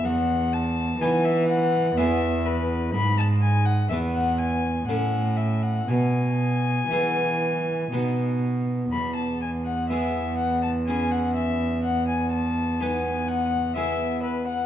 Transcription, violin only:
\new Staff \with { instrumentName = "Violin" } { \time 3/4 \key e \major \tempo 4 = 62 fis''8 a''8 gis''16 e''16 fis''8 e''8 b'8 | b''16 a''16 gis''16 fis''16 e''16 fis''16 gis''8 fis''8 e''16 fis''16 | gis''2~ gis''8 r8 | b''16 a''16 gis''16 fis''16 e''8 fis''16 a''16 gis''16 fis''16 e''8 |
fis''16 gis''16 a''8 gis''8 fis''8 e''8 b'16 fis''16 | }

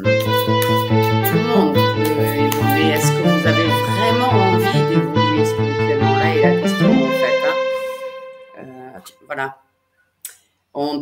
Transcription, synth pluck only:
\new Staff \with { instrumentName = "Synth pluck" } { \clef bass \time 4/4 \key a \minor \tempo 4 = 141 a,8 a,8 a,8 a,8 a,8 a,8 e8 g8 | a,8 a,8 a,8 a,8 a,8 a,8 d8 f8 | a,8 a,8 a,8 a,8 a,8 a,8 d8 e8 | a,8 a,8 a,8 a,8 a,8 a,8 f8 g8 |
<e g a c'>1~ | <e g a c'>1 | }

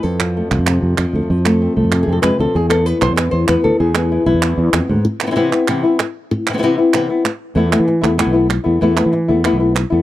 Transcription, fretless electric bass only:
\new Staff \with { instrumentName = "Fretless electric bass" } { \clef bass \time 4/4 \tempo 4 = 192 f,4. c,16 f,8. f,8 f,16 r16 d,16 r16 | f,4. c,16 f,8. f,8 f,16 r16 d,16 r16 | e,4. b,,16 e,8. e,8 e,16 r16 d,16 r16 | e,4. b,,16 e,8. e,8 e,16 r16 d,16 r16 |
r1 | r1 | e,8. e8. e,8. b,,4~ b,,16 e,8 | e,8. e8. e,8. b,,4~ b,,16 e,8 | }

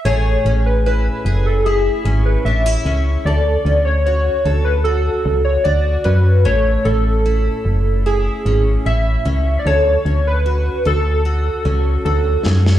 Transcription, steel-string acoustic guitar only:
\new Staff \with { instrumentName = "Steel-string acoustic guitar" } { \time 4/4 \key a \major \tempo 4 = 75 <a gis'>8 cis'8 e'8 gis'8 e'8 cis'8 d'16 e'16 cis'8 | a'8 cis'8 fis'8 a'8 fis'4 fis'8 cis'8 | a8 cis'8 e'4 e'8 cis'8 e'8 cis'8 | a'8 cis'8 fis'8 a'8 fis'8 cis'8 fis'8 cis'8 | }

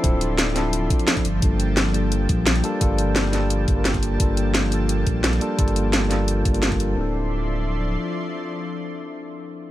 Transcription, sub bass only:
\new Staff \with { instrumentName = "Sub bass" } { \clef bass \time 4/4 \key d \minor \tempo 4 = 173 d,,2~ d,,8 r4 g,,8 | g,,2~ g,,8 bes,,4 r8 | g,,2~ g,,8 g,,4. | g,,2~ g,,8 bes,,4 r8 |
g,,2~ g,,8 g,,4. | d,,2. r4 | r1 | }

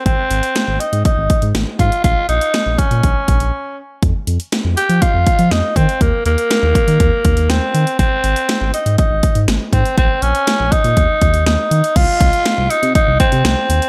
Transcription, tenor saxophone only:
\new Staff \with { instrumentName = "Tenor saxophone" } { \time 4/4 \key c \phrygian \tempo 4 = 121 c'4. ees'8 ees'4 r8 f'8 | f'8 ees'4 des'2 r8 | r4. g'8 f'4 ees'8 c'8 | bes8 bes2~ bes8 c'4 |
c'4. ees'8 ees'4 r8 c'8 | c'8 des'4 ees'4. ees'4 | f'4. ees'8 ees'8 c'4. | }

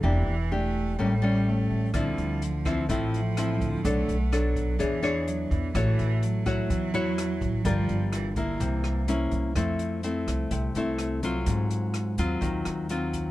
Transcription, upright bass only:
\new Staff \with { instrumentName = "Upright bass" } { \clef bass \time 4/4 \key f \major \tempo 4 = 126 e,,8 e,,4. a,,4. a,,8 | d,8 d,4. a,,4. d,8 | b,,8 b,,4. e,4. e,8 | a,,8 a,,4. e,4. a,,8 |
g,,8 g,,4. c,4. c,8 | f,4. c,8 c,8 c,4. | aes,4. ees,8 ees,8 ees,4. | }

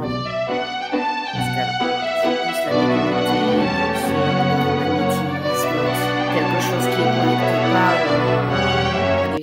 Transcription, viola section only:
\new Staff \with { instrumentName = "Viola section" } { \time 3/4 \key b \minor \tempo 4 = 135 << { r4 d'4 d'4 | r4 e'4 e'4 | d'4 d'4 cis'4 | cis'2 cis'8 r8 |
d'2. | e'4 fis'4 e'4 | d'4 cis'4 cis'4 | } \\ { r4 b4 b4 | r4 b4 b4 | b4 b8 a8 g8 a8 | b2 ais8 r8 |
b2. | b8 a8 b4 b4 | b4 g8 g8 ais4 | } >> }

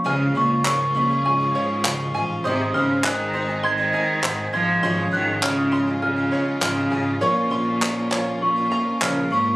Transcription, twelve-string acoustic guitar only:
\new Staff \with { instrumentName = "Twelve-string acoustic guitar" } { \time 4/4 \key des \major \tempo 4 = 100 <des f aes des' f'>8 <f aes des' f'>8 <des f aes des' f'>8 <f aes des' f'>16 <aes des' f'>8 <aes des' f'>16 <f aes des' f'>8 <des f aes des' f'>16 <aes des' f'>16 <f aes des' f'>8 | <aes, ees aes c' ees' aes'>8 <aes c' ees' aes'>8 <aes, ees aes c' ees' aes'>8 <aes c' ees' aes'>16 <aes c' ees' aes'>8 <aes c' ees' aes'>16 <aes c' ees' aes'>8 <aes, ees aes c' ees' aes'>16 <aes c' ees' aes'>16 <aes c' ees' aes'>8 | <aes, des aes des' f' aes'>8 <aes des' f' aes'>8 <aes, des aes des' f' aes'>8 <aes des' f' aes'>16 <aes des' f' aes'>8 <aes des' f' aes'>16 <aes des' f' aes'>8 <aes, des aes des' f' aes'>16 <aes des' f' aes'>16 <aes des' f' aes'>8 | <bes, f des' f' bes'>8 <f des' f' bes'>8 <bes, f des' f' bes'>8 <f des' f' bes'>16 <des' f' bes'>8 <des' f' bes'>16 <f des' f' bes'>8 <bes, f des' f' bes'>16 <des' f' bes'>16 <f des' f' bes'>8 | }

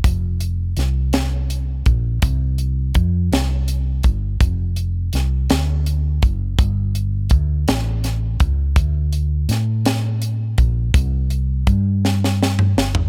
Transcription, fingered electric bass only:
\new Staff \with { instrumentName = "Fingered electric bass" } { \clef bass \time 6/8 \key f \major \tempo 4. = 55 f,,4 c,4. bes,,8 | c,4 f,8 c,4 g,,8 | f,,4 c,8 d,4 fis,,8 | g,,4 d,8 a,,4 cis,8 |
d,4 a,4. bes,,8 | c,4 g,4. g,,8 | }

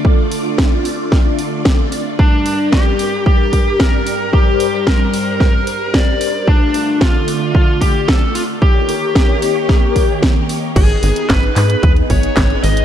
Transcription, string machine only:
\new Staff \with { instrumentName = "String machine" } { \time 4/4 \key g \minor \tempo 4 = 112 << { d''1~ | d''1 | c''1 | d''1 |
des''1 | \key gis \minor gis'1 | } \\ { <d a f'>1 | <g, g bes'>1~ | <g, g bes'>1 | <d a f'>1 |
<ees bes g'>1 | <b dis'>1 | } >> }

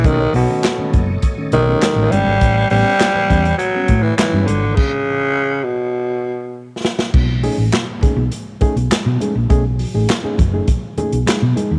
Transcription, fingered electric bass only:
\new Staff \with { instrumentName = "Fingered electric bass" } { \clef bass \time 4/4 \key b \mixolydian \tempo 4 = 102 b,,8 b,,16 r8. fis,,8 r8 b,,8 r16 a,,16 g,,16 gis,,16 | a,,8 a,,16 r8. e,8 r8 a,8 r16 g,16 g,,16 gis,,16 | r1 | b,,8. a,,16 r8. b,,16 r8. b,,16 r16 b,16 r16 ais,,16 |
b,,8. a,,16 r8 fis,,8 r8. b,,16 r16 b,16 r16 dis,16 | }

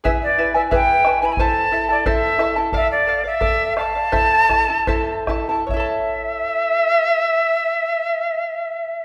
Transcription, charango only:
\new Staff \with { instrumentName = "Charango" } { \time 2/4 \key e \phrygian \tempo 4 = 83 <e' gis' b' e'' gis''>8 <e' b' e'' gis''>16 <e' b' gis''>16 <e' gis' b' e''>8 <e' b' e'' gis''>16 <e' b' gis''>16 | <e' a' c'' e'' a''>8 <e' a' e'' a''>16 <e' a' a''>16 <e' a' c'' e'' a''>8 <e' a' e'' a''>16 <e' a' a''>16 | <a' d'' f''>8 <a' d'' f''>16 <d'' f''>16 <a' d''>8 <a' d'' f''>16 <d'' f''>16 | <e' a' c'' e'' a''>8 <e' a' e'' a''>16 <e' a' a''>16 <e' a' c'' e'' a''>8 <e' a' e'' a''>16 <e' a' a''>16 |
<e' a' cis'' e'' a''>2~ | <e' a' cis'' e'' a''>2 | }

